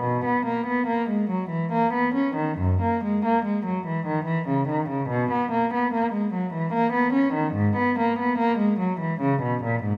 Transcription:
X:1
M:3/4
L:1/16
Q:1/4=73
K:F#mix
V:1 name="Cello" clef=bass
B,, B, A, B, A, G, F, E, A, B, C D, | F,, A, G, A, G, F, E, D, E, C, D, C, | B,, B, A, B, A, G, F, E, A, B, C D, | G,, B, A, B, A, G, F, E, C, B,, A,, G,, |]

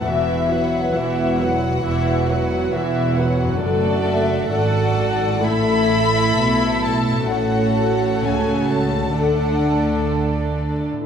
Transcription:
X:1
M:4/4
L:1/8
Q:1/4=66
K:Dlyd
V:1 name="Violin section"
e2 f4- f z | z e f2 b3 a | f2 g a f2 z2 |]
V:2 name="Violin section"
[Fe] [Bf] [Fe] [Bf] [Fe] [Bf] [Fe] [Bf] | [Ad]2 [Ad]2 [Ae]4 | [Ac]4 [Ad]4 |]
V:3 name="Viola section"
[E,E] [F,F] [E,E] [F,F] [E,E] [F,F] [E,E] [F,F] | [A,F]2 [FA]2 [A,E]4 | [A,F]4 [A,D]4 |]
V:4 name="Harp"
[E,,B,EF]8 | [F,,F,DA]4 [A,,A,EA]4 | [A,,A,CA]4 [D,A,DA]4 |]
V:5 name="Cello section" clef=bass
E,,2 E,,2 E,,2 E,,2 | F,,2 G,,2 A,,2 B,,2 | A,,2 C,2 D,4 |]
V:6 name="Double bass section" clef=bass
E,,,2 E,,,2 E,,,2 E,,,2 | F,,,2 G,,,2 A,,,2 B,,,2 | A,,,2 C,,2 D,,4 |]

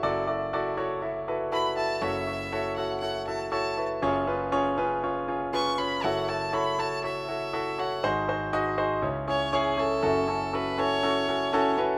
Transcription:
X:1
M:4/4
L:1/16
Q:1/4=120
K:F#m
V:1 name="Fiddle"
z12 b2 a2 | e6 f2 f2 a2 a3 z | z12 c'2 b2 | f2 a2 b2 a2 e6 f2 |
z8 z2 c2 G2 A2- | A4 B2 c8 z2 |]
V:2 name="Grand piano"
[EFAd]2 [EFAd]2 [EFAd]2 [EFAc]2 [EFAe]2 [EFAB]2 [EFAB]2 [EFAe]2 | [EFAc]2 [EFAe]2 [EFAc]2 [EFAc]2 [EFAc]2 [EFAe]2 [EFAc]2 [EFAB]2 | [C^EGc]2 [CEGB]2 [CEGc]2 [CEGB]2 [CEGc]2 [CEGc]2 [CEGB]2 [CEGc]2 | [EFAc]2 [EFAc]2 [EFAc]2 [EFAc]2 [EFAc]2 [EFAc]2 [EFAe]2 [EFAc]2 |
[^DFG^B]2 [DFGB]2 [DFG^d]2 [DFGB]2 [CEGc]2 [CEGc]2 [CEGc]2 [CEGc]2 | [CEFA]2 [CEFA]2 [CEFA]2 [CEFA]2 [CEFA]2 [CEFA]2 [CEFA]2 [CEFB]2 |]
V:3 name="Grand piano" clef=bass
[F,,,F,,]16 | [F,,,F,,]16 | [F,,,F,,]16 | [F,,,F,,]16 |
[G,,,G,,]8 [C,,C,]8 | [F,,,F,,]16 |]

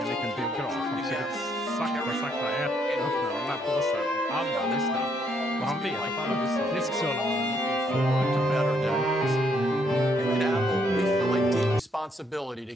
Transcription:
X:1
M:12/8
L:1/16
Q:3/8=61
K:Cphr
V:1 name="Violin"
f2 g4 a2 f2 e g f2 =e2 =d c =B2 e2 d2 | c2 =e f g2 e2 f2 g2 f2 _e2 d e f6 | e g f e =d c6- c d2 =e2 ^f2 e d c d e f |]
V:2 name="Violin"
A c B A G F6- F G2 =A2 =B2 A G F G A B | c2 B2 A2 G6 F2 G2 A2 B2 A2 G2 | c6 B2 A2 G2 =A2 =B2 c2 B2 A2 c2 |]
V:3 name="Viola"
F2 E2 D2 C2 A,2 B,2 =B,2 C2 =D2 =E2 D2 F2 | =E2 C2 B,2 C2 B,2 G,2 A,2 B,2 C2 A,2 B,2 C2 | G24 |]
V:4 name="Cello" clef=bass
z24 | z24 | C,2 =D,4 E,2 C,2 B,, D, C,2 =B,,2 =A,, G,, ^F,,2 B,,2 A,,2 |]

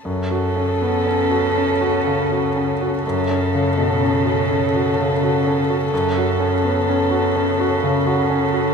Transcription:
X:1
M:3/4
L:1/16
Q:1/4=62
K:F#m
V:1 name="Violin"
A12 | A12 | A12 |]
V:2 name="Grand piano"
F,, F C B, C F C F C, F C F | F,, C C, B,, C F C F C, F C F | F,, F C B, C F C F C, F C F |]
V:3 name="Cello" clef=bass
C,12 | C,12 | C,12 |]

